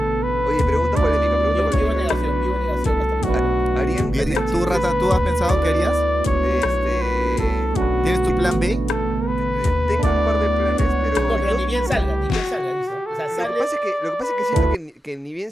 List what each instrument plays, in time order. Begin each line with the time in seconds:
Already playing: analog synth bass A1, tine electric piano B2 A3 C#4 D4 B4, analog synth pad D3 A3 B3, flugelhorn A4
0.23 flugelhorn B4
0.59 analog synth bass D#2, kick, closed hi-hat
0.94 analog synth bass D2, tine electric piano A3 D4, analog synth pad B3 D4 F#4, flugelhorn D5, kick, closed hi-hat
0.98 tine electric piano E4 F#4
1.03 tine electric piano B4
1.72 analog synth bass C#2, flugelhorn C#5, kick, closed hi-hat
2.09 analog synth bass B1, flugelhorn B4, cross-stick, closed hi-hat
2.84 analog synth bass C2, flugelhorn A4, kick, closed hi-hat
3.21 analog synth bass B1, tine electric piano B2 A3 C#4, analog synth pad D3 A3 B3, flugelhorn F#4, kick, closed hi-hat
3.27 tine electric piano D4 B4
3.98 analog synth bass A1, kick, closed hi-hat
4.35 flugelhorn A4, cross-stick, closed hi-hat
4.74 flugelhorn B4
5.11 analog synth bass D#2, kick, closed hi-hat
5.47 analog synth bass D2, tine electric piano A3 D4, analog synth pad B3 D4 F#4, flugelhorn D5, kick, closed hi-hat
5.52 tine electric piano E4 F#4
5.56 tine electric piano A4
5.62 tine electric piano B4
6.24 analog synth bass C#2, flugelhorn C#5, kick, closed hi-hat
6.62 analog synth bass B1, cross-stick, closed hi-hat
7.02 flugelhorn B4
7.37 analog synth bass C2, flugelhorn A4, kick, closed hi-hat
7.73 tine electric piano B2 A3, analog synth pad D3 A3 B3, flugelhorn F#4, kick, closed hi-hat
7.77 analog synth bass B1, tine electric piano C#4 D4
7.82 tine electric piano B4
8.51 analog synth bass A1, closed hi-hat
8.88 flugelhorn A4, cross-stick, closed hi-hat
9.22 flugelhorn A#4
9.27 flugelhorn B4
9.64 analog synth bass D#2, kick, closed hi-hat
9.99 tine electric piano A3 D4, analog synth pad B3 D4 F#5, kick, closed hi-hat
10.03 analog synth bass D2, tine electric piano E4 F#5, flugelhorn D5
10.08 tine electric piano A#4
10.14 tine electric piano B4
10.78 analog synth bass C#2, flugelhorn C#5, kick, closed hi-hat
11.15 analog synth bass B1, cross-stick, closed hi-hat
11.74 flugelhorn B4
11.86 flugelhorn F#4
11.92 analog synth bass C2, flugelhorn G4, kick, closed hi-hat
12.30 flugelhorn F#4, kick, snare
12.88 flugelhorn G4
13.06 flugelhorn A4
13.44 flugelhorn D5
14.23 flugelhorn B4
14.52 tine electric piano D3 D4 E4, analog synth pad B3, closed hi-hat
14.56 analog synth bass D2, tine electric piano F4, kick
14.61 tine electric piano B4
14.65 tine electric piano F#4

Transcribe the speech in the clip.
Oye, pregunta polémica, pregunta Vivo, vivo en polémica. negación, vivo en negación hasta que me despierte. ¿Ha- ¿Harían, Bien, harían ¿Tú, chistes, Rata, tú has pensado qué harías? Este... ¿Tienes tu plan B? te- eh, Tengo un par de planes, pero... No, pero yo- ni bien salga, ni bien salga, dice. ¿eh? O sea, Lo sale. que, pasa es que, lo que pasa es que siento que, ni- que ni bien